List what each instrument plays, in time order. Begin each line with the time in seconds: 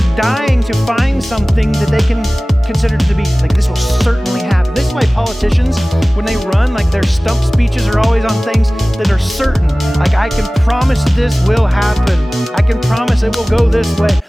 Already playing: analog synth pad A3 E4 G#4 C#5
0.22 analog synth bass A2, open hi-hat
0.37 closed hi-hat
0.48 kick, closed hi-hat
0.62 closed hi-hat
0.73 analog synth bass A1, open hi-hat
0.87 analog synth bass A2, closed hi-hat
0.98 analog synth bass A2, kick, snare, closed hi-hat
1.12 analog synth bass F#2
1.23 analog synth bass D1, analog synth pad D4 A4 E5 F5, open hi-hat
1.37 analog synth bass D1, closed hi-hat
1.48 analog synth bass D2, kick, closed hi-hat
1.63 closed hi-hat
1.74 open hi-hat
1.87 analog synth bass D2, closed hi-hat
1.99 kick, snare, closed hi-hat
2.24 analog synth bass D1, open hi-hat
2.38 closed hi-hat
2.49 kick, closed hi-hat
2.64 closed hi-hat
2.74 analog synth bass D2, kick, open hi-hat
2.88 analog synth bass D2, closed hi-hat
3.00 kick, snare, closed hi-hat
3.25 analog synth bass B1, analog synth pad B3 F#4 D#5, open hi-hat
3.39 closed hi-hat
3.50 analog synth bass B1, kick, closed hi-hat
3.64 closed hi-hat
3.76 open hi-hat
3.89 analog synth bass B1, closed hi-hat
4.00 kick, snare, closed hi-hat
4.26 analog synth bass B2, open hi-hat
4.40 closed hi-hat
4.51 kick, closed hi-hat
4.65 closed hi-hat
4.76 analog synth bass B1, open hi-hat
4.90 analog synth bass B2, closed hi-hat
5.01 analog synth bass B2, kick, snare, closed hi-hat
5.16 analog synth bass G#2
5.26 analog synth bass E1, analog synth pad E4 G#4 D5, open hi-hat
5.41 analog synth bass E1, closed hi-hat
5.52 analog synth bass E2, kick, closed hi-hat
5.66 closed hi-hat
5.77 snare, open hi-hat
5.91 analog synth bass E2, closed hi-hat
6.02 kick, snare, closed hi-hat
6.27 analog synth bass E1, open hi-hat
6.42 closed hi-hat
6.53 kick, closed hi-hat
6.67 closed hi-hat
6.78 analog synth bass E2, kick, open hi-hat
6.92 analog synth bass E2, closed hi-hat
7.03 kick, snare, closed hi-hat
7.28 analog synth bass B1, open hi-hat
7.42 closed hi-hat
7.53 analog synth bass A1, analog synth pad A3 G#4 C#5, kick, closed hi-hat
7.67 closed hi-hat
7.78 open hi-hat
7.92 analog synth bass A1, closed hi-hat
8.04 kick, snare, closed hi-hat
8.29 analog synth bass A2, open hi-hat
8.43 closed hi-hat
8.54 kick, closed hi-hat
8.68 closed hi-hat
8.79 analog synth bass A1, open hi-hat
8.94 analog synth bass A2, closed hi-hat
9.05 analog synth bass A2, kick, snare, closed hi-hat
9.19 analog synth bass F#2
9.30 analog synth bass D1, analog synth pad D4 A4 E5 F5, open hi-hat
9.44 analog synth bass D1, closed hi-hat
9.55 analog synth bass D2, kick, closed hi-hat
9.69 closed hi-hat
9.80 open hi-hat
9.94 analog synth bass D2, closed hi-hat
10.06 kick, snare, closed hi-hat
10.31 analog synth bass D1, open hi-hat
10.45 closed hi-hat
10.56 kick, closed hi-hat
10.70 closed hi-hat
10.81 analog synth bass D2, kick, open hi-hat
10.96 analog synth bass D2, closed hi-hat
11.06 kick, snare, closed hi-hat
11.31 analog synth bass B1, analog synth pad B3 F#4 D#5, open hi-hat
11.46 closed hi-hat
11.57 analog synth bass B1, kick, closed hi-hat
11.71 closed hi-hat
11.82 open hi-hat
11.96 analog synth bass B1, closed hi-hat
12.07 kick, snare, closed hi-hat
12.32 analog synth bass B2, open hi-hat
12.46 closed hi-hat
12.57 kick, closed hi-hat
12.71 closed hi-hat
12.83 analog synth bass B1, open hi-hat
12.97 analog synth bass B2, closed hi-hat
13.08 analog synth bass B2, kick, snare, closed hi-hat
13.22 analog synth bass G#2
13.33 analog synth bass E1, analog synth pad E4 G#4 D5, open hi-hat
13.47 analog synth bass E1, closed hi-hat
13.58 analog synth bass E2, kick, closed hi-hat
13.72 closed hi-hat
13.84 open hi-hat
13.98 analog synth bass E2, closed hi-hat
14.09 kick, snare, closed hi-hat